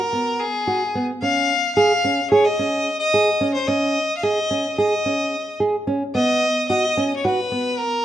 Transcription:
Already playing: A#4
0.13 B3
0.40 G#4
0.67 F#4
0.95 B3
1.22 C#4 F5
1.76 G#4 F5
2.04 C#4
2.31 G#4 C#5
2.45 D#5
2.59 C#4
3.00 D#5
3.14 G#4
3.41 C#4
3.55 C5
3.67 C#4 D#5
4.17 F5
4.23 G#4 D#5
4.51 C#4
4.78 G#4 D#5
5.06 C#4
5.60 G#4
5.87 C#4
6.15 B3 D#5
6.69 F#4 D#5
6.97 C#4
7.17 C#5
7.24 F#4 B4
7.52 B3
7.79 A#4

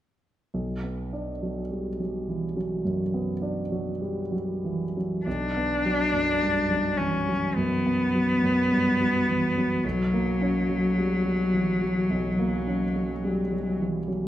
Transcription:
0.54 B1
0.83 B3
1.13 D4
1.42 F#3
1.71 G3
2.00 F#3
2.28 E3
2.56 F#3
2.85 F#2
3.14 B3
3.42 D4
3.72 F#3
4.02 G3
4.32 F#3
4.64 E3
4.97 F#3
5.26 B1 D4
5.57 B3
5.86 F#3
6.14 F#2
6.42 G2
6.70 F#3
6.97 E3 C#4
7.29 F#3
7.55 F#2 B3
7.86 B3
8.15 F#3
8.43 F#2
8.72 G2
9.01 F#3
9.28 E3
9.57 F#3
9.83 B1 F#3
10.13 A#3
10.41 C#4
10.69 F#3
10.97 G3
11.25 F#3
11.54 E3
11.82 F#3
12.10 B1
12.39 A#3
12.67 C#4
12.96 F#3
13.24 G3
13.52 F#3
13.80 E3
14.08 F#3

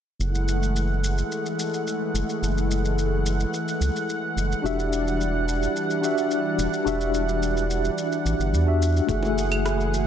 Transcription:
0.19 F#1 E3 G#3 A3 F#5, shaker
0.35 shaker
0.48 shaker
0.63 shaker
0.76 shaker
1.04 shaker
1.18 shaker
1.32 shaker
1.46 shaker
1.59 shaker
1.74 shaker
1.87 shaker
2.14 F#1, shaker
2.30 shaker
2.42 F#1, shaker
2.58 shaker
2.71 shaker
2.85 shaker
2.99 shaker
3.26 shaker
3.40 shaker
3.54 shaker
3.68 shaker
3.80 C#2, shaker
3.96 shaker
4.10 shaker
4.36 F#1, shaker
4.52 shaker
4.62 E1 E3 G3 D4 F#4 G4 E5, shaker
4.80 shaker
4.93 shaker
5.08 shaker
5.21 shaker
5.49 shaker
5.63 shaker
5.76 shaker
5.91 shaker
6.01 D4 F#4 G4 E5, shaker
6.18 shaker
6.31 shaker
6.58 E1, shaker
6.73 shaker
6.84 E1 D4 F#4 G4 E5, shaker
7.01 shaker
7.14 shaker
7.29 shaker
7.43 shaker
7.57 shaker
7.71 shaker
7.85 shaker
7.98 shaker
8.12 shaker
8.25 A1, shaker
8.39 G1, shaker
8.52 E2, shaker
8.67 D4 F#4 G4 E5
8.82 shaker
8.97 shaker
9.07 F#1 E3 A3 F#4 G#4 E5 F#5, kick, closed hi-hat, shaker
9.23 high bongo, shaker
9.38 shaker
9.52 closed hi-hat, claves, shaker
9.66 cross-stick, closed hi-hat, shaker
9.81 shaker
9.94 shaker

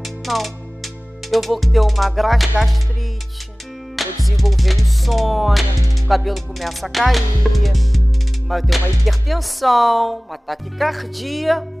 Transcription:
0.05 closed hi-hat
0.25 closed hi-hat
0.30 closed hi-hat
0.35 closed hi-hat
0.40 closed hi-hat
0.44 closed hi-hat
0.84 closed hi-hat
1.23 closed hi-hat
1.34 closed hi-hat
1.43 closed hi-hat
1.63 kick, closed hi-hat
1.82 closed hi-hat
1.89 closed hi-hat
1.96 closed hi-hat
2.02 closed hi-hat
2.32 kick
2.42 clap, closed hi-hat
2.61 kick, closed hi-hat
2.68 closed hi-hat
2.75 closed hi-hat
2.81 closed hi-hat
3.21 closed hi-hat
3.40 closed hi-hat
3.60 closed hi-hat
4.00 clap, closed hi-hat
4.19 kick
4.39 kick, closed hi-hat
4.46 closed hi-hat
4.52 closed hi-hat
4.59 kick, closed hi-hat, open hi-hat
4.65 clap, closed hi-hat
4.72 closed hi-hat
4.79 kick, closed hi-hat
4.98 closed hi-hat
5.05 closed hi-hat
5.12 closed hi-hat
5.18 closed hi-hat
5.48 kick
5.58 clap, closed hi-hat
5.77 kick, closed hi-hat
5.84 closed hi-hat
5.90 closed hi-hat
5.97 closed hi-hat
6.36 closed hi-hat
6.56 closed hi-hat
6.61 closed hi-hat
6.67 closed hi-hat
6.71 closed hi-hat
6.76 closed hi-hat
6.96 clap
7.06 kick
7.15 clap, closed hi-hat
7.35 kick
7.46 cross-stick
7.55 kick, closed hi-hat
7.65 kick, closed hi-hat
7.75 kick, open hi-hat
7.94 kick, closed hi-hat
8.14 closed hi-hat
8.21 closed hi-hat
8.27 closed hi-hat
8.34 closed hi-hat
8.64 kick
8.73 clap, closed hi-hat
8.93 kick, closed hi-hat
9.00 closed hi-hat
9.06 closed hi-hat
9.13 closed hi-hat

